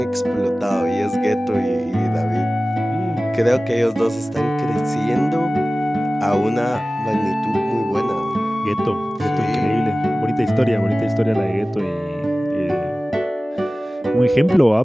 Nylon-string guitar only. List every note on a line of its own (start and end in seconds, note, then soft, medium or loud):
0.00 1.91 G2 medium
0.00 0.21 B3 soft
0.25 0.65 B3 soft
0.25 0.65 E4 soft
0.70 1.08 B3 soft
0.70 1.08 E4 soft
1.13 1.50 B3 soft
1.54 1.90 B3 soft
1.54 1.91 E4 soft
1.93 4.31 A2 medium
2.35 2.73 C#4 soft
2.76 3.13 C#4 soft
2.76 3.13 E4 soft
3.17 3.53 C#4 soft
3.17 3.53 E4 soft
3.56 3.92 C#4 soft
3.96 4.31 C#4 soft
3.96 4.32 E4 soft
4.36 6.70 D3 medium
4.75 5.11 A3 medium
5.15 5.51 A3 soft
5.15 5.51 F#4 medium
5.55 5.90 A3 soft
5.55 5.91 F#4 soft
5.94 6.30 A3 soft
6.33 6.69 A3 soft
6.33 6.69 F#4 soft
6.74 9.16 C#3 medium
7.13 7.50 A3 medium
7.54 7.90 A3 medium
7.54 7.91 G4 medium
7.95 8.32 A3 soft
7.95 8.32 G4 soft
8.35 8.73 A3 soft
8.78 9.16 A3 soft
8.78 9.16 G4 soft
9.20 10.44 D3 medium
9.62 10.00 A3 soft
10.04 10.44 A3 soft
10.04 10.44 F#4 soft
10.48 11.76 A2 medium
10.91 11.31 C#4 soft
11.35 11.76 C#4 soft
11.35 11.76 G4 soft
11.79 13.12 D3 soft
12.24 12.67 D4 soft
12.69 13.11 D4 soft
12.69 13.12 F#4 soft
13.13 13.56 D4 soft
13.13 13.56 F#4 soft
13.13 13.57 A4 medium
13.13 13.57 E5 medium
13.58 14.02 D4 soft
13.58 14.02 F#4 soft
13.58 14.03 D5 medium
14.04 14.48 D4 soft
14.04 14.47 F#4 soft
14.04 14.48 B4 medium
14.49 14.57 F#2 medium
14.49 14.57 F#4 medium
14.49 14.57 C#5 medium